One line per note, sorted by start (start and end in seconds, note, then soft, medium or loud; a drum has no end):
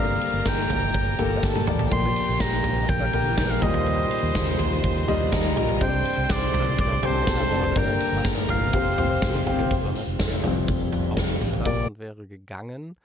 0.00 0.17 G1 loud
0.00 0.66 G2 medium
0.00 0.66 D3 medium
0.00 3.58 D3 medium
0.00 3.58 A#3 medium
0.00 0.80 A#3 medium
0.00 0.77 G4 medium
0.00 7.72 G4 medium
0.00 1.40 A#4 medium
0.00 0.77 D5 medium
0.00 0.43 F5 loud
0.00 1.40 A#5 loud
0.21 ride medium
0.33 0.43 G1 medium
0.46 0.66 G1 medium
0.46 1.40 G5 medium
0.46 kick loud
0.46 snare loud
0.46 ride medium
0.70 0.90 G1 medium
0.70 floor tom medium
0.70 ride medium
0.94 1.14 G1 loud
0.94 kick loud
0.94 ride medium
1.19 1.39 G1 medium
1.19 1.59 A#3 medium
1.19 1.59 G4 medium
1.19 1.59 A4 loud
1.19 floor tom medium
1.19 ride medium
1.42 1.63 G1 medium
1.42 1.90 A4 medium
1.42 1.91 A5 medium
1.42 kick loud
1.42 snare medium
1.55 high tom medium
1.67 1.87 A1 medium
1.67 1.87 A#3 medium
1.67 1.87 G4 medium
1.67 1.88 D5 medium
1.67 mid tom medium
1.79 floor tom medium
1.91 2.12 A#1 loud
1.91 2.61 A#2 medium
1.91 2.61 F3 medium
1.91 2.72 A#3 medium
1.91 2.72 G4 medium
1.91 2.87 G4 medium
1.91 2.72 D5 medium
1.91 2.87 G5 medium
1.91 2.43 C6 loud
1.91 kick loud
1.91 ride medium
2.16 ride medium
2.29 2.38 A#1 loud
2.40 2.91 A#5 loud
2.40 kick loud
2.40 snare loud
2.40 ride medium
2.64 2.85 A#1 loud
2.64 floor tom medium
2.64 ride medium
2.88 3.09 A#1 loud
2.88 3.61 A#4 medium
2.88 3.38 G5 medium
2.88 3.61 A#5 medium
2.88 kick loud
2.88 ride medium
3.13 3.33 A#1 medium
3.13 3.53 A#3 medium
3.13 3.53 G4 medium
3.13 3.54 A#4 medium
3.13 floor tom medium
3.13 ride medium
3.38 3.58 A#1 medium
3.38 3.52 G5 medium
3.38 kick loud
3.38 snare loud
3.38 ride medium
3.51 3.64 F5 medium
3.62 4.02 D#2 loud
3.62 4.31 A#2 medium
3.62 5.79 D#3 medium
3.62 4.42 G3 medium
3.62 5.79 D#4 medium
3.62 4.42 F4 medium
3.62 5.79 F4 medium
3.62 5.79 A#4 medium
3.62 5.29 C5 medium
3.62 4.42 D#5 medium
3.62 4.60 D#5 medium
3.62 5.29 C6 medium
3.62 kick loud
3.62 ride soft
3.74 floor tom medium
3.86 ride medium
4.11 ride medium
4.23 4.33 D#2 loud
4.35 4.55 D#2 loud
4.35 kick loud
4.35 snare loud
4.35 ride medium
4.59 4.79 D#2 medium
4.59 floor tom medium
4.59 ride medium
4.83 5.04 D#2 loud
4.83 kick loud
4.83 ride medium
5.08 5.28 D#2 loud
5.08 5.48 G3 loud
5.08 5.48 F4 medium
5.08 5.48 D#5 loud
5.08 floor tom medium
5.08 ride medium
5.32 5.57 D#2 loud
5.32 5.80 A#4 medium
5.32 5.80 A#5 medium
5.32 kick loud
5.32 snare loud
5.32 ride medium
5.56 5.77 A#1 medium
5.56 5.76 G3 medium
5.56 5.77 F4 medium
5.56 5.77 D#5 medium
5.56 floor tom medium
5.56 ride medium
5.69 floor tom medium
5.81 6.01 C2 loud
5.81 6.50 G2 medium
5.81 7.74 C4 medium
5.81 6.61 C4 medium
5.81 7.74 D4 medium
5.81 6.61 G4 medium
5.81 7.00 C5 medium
5.81 5.87 C5 medium
5.81 6.33 G5 loud
5.81 7.00 C6 medium
5.81 kick loud
5.81 ride medium
5.87 6.64 D5 medium
6.05 ride medium
6.17 6.28 C2 loud
6.29 6.80 D5 loud
6.29 kick loud
6.29 snare loud
6.29 ride medium
6.54 6.74 C2 loud
6.54 floor tom medium
6.54 ride medium
6.78 6.99 C2 loud
6.78 7.07 D5 loud
6.78 kick loud
6.78 ride medium
7.02 7.22 C2 medium
7.02 7.43 C4 medium
7.02 7.43 G4 medium
7.02 7.74 A4 medium
7.02 7.43 C5 medium
7.02 7.80 C5 loud
7.02 7.74 A5 loud
7.02 floor tom medium
7.02 ride medium
7.27 7.47 C2 medium
7.27 kick loud
7.27 snare loud
7.27 ride medium
7.51 7.71 F1 medium
7.51 7.72 C4 medium
7.51 7.72 G4 medium
7.51 7.72 D5 medium
7.51 ride soft
7.63 floor tom medium
7.75 7.96 G1 loud
7.75 8.45 G2 medium
7.75 8.45 D3 medium
7.75 8.56 A#3 medium
7.75 8.72 A#3 medium
7.75 8.72 D4 medium
7.75 9.69 G4 medium
7.75 8.56 G4 medium
7.75 8.71 A#4 medium
7.75 8.56 D5 medium
7.75 8.26 G5 medium
7.75 8.71 A#5 medium
7.75 kick loud
7.75 ride medium
8.00 ride medium
8.12 8.22 G1 loud
8.25 8.45 G1 medium
8.25 kick loud
8.25 snare loud
8.25 ride medium
8.49 8.69 G1 loud
8.49 9.43 F5 loud
8.49 floor tom medium
8.49 ride medium
8.73 8.93 F1 loud
8.73 9.42 C3 medium
8.73 8.93 C4 medium
8.73 9.70 C4 medium
8.73 9.69 F4 medium
8.73 8.93 G4 medium
8.73 9.69 C5 medium
8.73 8.93 F5 medium
8.73 9.69 C6 medium
8.73 kick loud
8.73 ride medium
8.97 9.17 F1 medium
8.97 9.38 C4 medium
8.97 9.38 G4 medium
8.97 9.38 F5 medium
8.97 floor tom medium
8.97 ride soft
9.22 9.42 F1 medium
9.22 kick loud
9.22 snare loud
9.22 ride medium
9.46 9.66 G1 loud
9.46 9.66 C4 medium
9.46 9.67 G4 medium
9.46 9.67 F5 medium
9.46 floor tom medium
9.46 ride soft
9.59 floor tom medium
9.71 9.91 F1 medium
9.71 11.64 C4 medium
9.71 11.63 F4 medium
9.71 11.64 G4 medium
9.71 kick medium
9.71 closed hi-hat medium
9.95 closed hi-hat medium
10.07 10.17 F1 medium
10.19 10.40 F1 medium
10.19 kick medium
10.19 snare loud
10.19 closed hi-hat medium
10.43 10.64 F1 loud
10.43 10.76 F3 soft
10.43 10.76 G3 soft
10.43 10.77 C4 medium
10.43 closed hi-hat medium
10.43 floor tom medium
10.68 10.88 F1 loud
10.68 kick loud
10.68 closed hi-hat medium
10.92 11.12 F1 medium
10.92 closed hi-hat medium
10.92 floor tom medium
11.17 11.37 F1 medium
11.17 kick medium
11.17 snare medium
11.17 closed hi-hat medium
11.41 11.61 A1 medium
11.41 closed hi-hat medium
11.41 floor tom soft
11.53 floor tom medium
11.65 11.85 A#1 medium
11.65 11.89 A#2 medium
11.65 11.89 F3 soft
11.65 11.89 A#3 medium
11.65 11.89 G4 medium
11.65 11.89 D5 medium
11.65 kick medium
11.65 closed hi-hat medium